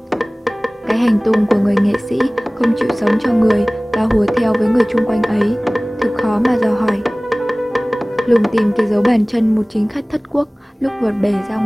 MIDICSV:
0, 0, Header, 1, 3, 480
1, 0, Start_track
1, 0, Tempo, 346821
1, 167, Time_signature, 4, 2, 24, 8
1, 12629, End_track
2, 0, Start_track
2, 0, Title_t, "Synth texture"
2, 0, Program_c, 0, 99
2, 165, Note_on_c, 0, 71, 89
2, 12629, Note_off_c, 0, 71, 0
2, 12629, End_track
3, 0, Start_track
3, 0, Title_t, "Drums"
3, 166, Note_on_c, 9, 36, 114
3, 284, Note_on_c, 9, 37, 52
3, 304, Note_off_c, 9, 36, 0
3, 423, Note_off_c, 9, 37, 0
3, 645, Note_on_c, 9, 37, 79
3, 784, Note_off_c, 9, 37, 0
3, 888, Note_on_c, 9, 37, 53
3, 1026, Note_off_c, 9, 37, 0
3, 1247, Note_on_c, 9, 37, 82
3, 1386, Note_off_c, 9, 37, 0
3, 1491, Note_on_c, 9, 37, 51
3, 1629, Note_off_c, 9, 37, 0
3, 1848, Note_on_c, 9, 37, 79
3, 1849, Note_on_c, 9, 36, 60
3, 1987, Note_off_c, 9, 36, 0
3, 1987, Note_off_c, 9, 37, 0
3, 2089, Note_on_c, 9, 36, 121
3, 2091, Note_on_c, 9, 37, 51
3, 2228, Note_off_c, 9, 36, 0
3, 2230, Note_off_c, 9, 37, 0
3, 2451, Note_on_c, 9, 37, 76
3, 2589, Note_off_c, 9, 37, 0
3, 2691, Note_on_c, 9, 37, 50
3, 2830, Note_off_c, 9, 37, 0
3, 3052, Note_on_c, 9, 37, 76
3, 3190, Note_off_c, 9, 37, 0
3, 3293, Note_on_c, 9, 37, 51
3, 3409, Note_on_c, 9, 36, 59
3, 3431, Note_off_c, 9, 37, 0
3, 3547, Note_off_c, 9, 36, 0
3, 3650, Note_on_c, 9, 37, 76
3, 3788, Note_off_c, 9, 37, 0
3, 3891, Note_on_c, 9, 37, 53
3, 4007, Note_on_c, 9, 36, 123
3, 4029, Note_off_c, 9, 37, 0
3, 4145, Note_off_c, 9, 36, 0
3, 4250, Note_on_c, 9, 37, 70
3, 4290, Note_off_c, 9, 37, 0
3, 4290, Note_on_c, 9, 37, 59
3, 4330, Note_off_c, 9, 37, 0
3, 4330, Note_on_c, 9, 37, 47
3, 4468, Note_off_c, 9, 37, 0
3, 4490, Note_on_c, 9, 37, 49
3, 4628, Note_off_c, 9, 37, 0
3, 4849, Note_on_c, 9, 37, 72
3, 4987, Note_off_c, 9, 37, 0
3, 5090, Note_on_c, 9, 37, 50
3, 5228, Note_off_c, 9, 37, 0
3, 5447, Note_on_c, 9, 37, 73
3, 5585, Note_off_c, 9, 37, 0
3, 5684, Note_on_c, 9, 37, 48
3, 5686, Note_on_c, 9, 36, 62
3, 5822, Note_off_c, 9, 37, 0
3, 5824, Note_off_c, 9, 36, 0
3, 5925, Note_on_c, 9, 36, 119
3, 6046, Note_on_c, 9, 37, 72
3, 6063, Note_off_c, 9, 36, 0
3, 6185, Note_off_c, 9, 37, 0
3, 6289, Note_on_c, 9, 37, 47
3, 6428, Note_off_c, 9, 37, 0
3, 6643, Note_on_c, 9, 37, 73
3, 6781, Note_off_c, 9, 37, 0
3, 6885, Note_on_c, 9, 37, 49
3, 7023, Note_off_c, 9, 37, 0
3, 7245, Note_on_c, 9, 36, 59
3, 7247, Note_on_c, 9, 37, 72
3, 7383, Note_off_c, 9, 36, 0
3, 7385, Note_off_c, 9, 37, 0
3, 7490, Note_on_c, 9, 37, 47
3, 7629, Note_off_c, 9, 37, 0
3, 7845, Note_on_c, 9, 36, 116
3, 7964, Note_on_c, 9, 37, 48
3, 7983, Note_off_c, 9, 36, 0
3, 8102, Note_off_c, 9, 37, 0
3, 8328, Note_on_c, 9, 37, 75
3, 8466, Note_off_c, 9, 37, 0
3, 8566, Note_on_c, 9, 37, 50
3, 8705, Note_off_c, 9, 37, 0
3, 8928, Note_on_c, 9, 37, 75
3, 9067, Note_off_c, 9, 37, 0
3, 9169, Note_on_c, 9, 37, 48
3, 9307, Note_off_c, 9, 37, 0
3, 9526, Note_on_c, 9, 36, 61
3, 9527, Note_on_c, 9, 37, 75
3, 9664, Note_off_c, 9, 36, 0
3, 9665, Note_off_c, 9, 37, 0
3, 9766, Note_on_c, 9, 36, 115
3, 9769, Note_on_c, 9, 37, 50
3, 9905, Note_off_c, 9, 36, 0
3, 9907, Note_off_c, 9, 37, 0
3, 10130, Note_on_c, 9, 37, 74
3, 10269, Note_off_c, 9, 37, 0
3, 10371, Note_on_c, 9, 37, 50
3, 10510, Note_off_c, 9, 37, 0
3, 10730, Note_on_c, 9, 37, 79
3, 10868, Note_off_c, 9, 37, 0
3, 10973, Note_on_c, 9, 37, 50
3, 11088, Note_on_c, 9, 36, 56
3, 11111, Note_off_c, 9, 37, 0
3, 11227, Note_off_c, 9, 36, 0
3, 11329, Note_on_c, 9, 37, 76
3, 11468, Note_off_c, 9, 37, 0
3, 11569, Note_on_c, 9, 37, 51
3, 11687, Note_on_c, 9, 36, 112
3, 11708, Note_off_c, 9, 37, 0
3, 11825, Note_off_c, 9, 36, 0
3, 11871, Note_on_c, 9, 37, 79
3, 12009, Note_off_c, 9, 37, 0
3, 12167, Note_on_c, 9, 37, 53
3, 12305, Note_off_c, 9, 37, 0
3, 12525, Note_on_c, 9, 37, 79
3, 12629, Note_off_c, 9, 37, 0
3, 12629, End_track
0, 0, End_of_file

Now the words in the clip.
Cái hành tung của người nghệ sĩ không chịu sống cho người và hùa theo với người chung quanh ấy, thực khó mà dò hỏi. Lùng tìm cái dấu bàn chân một chính khách thất quốc lúc vượt bể ra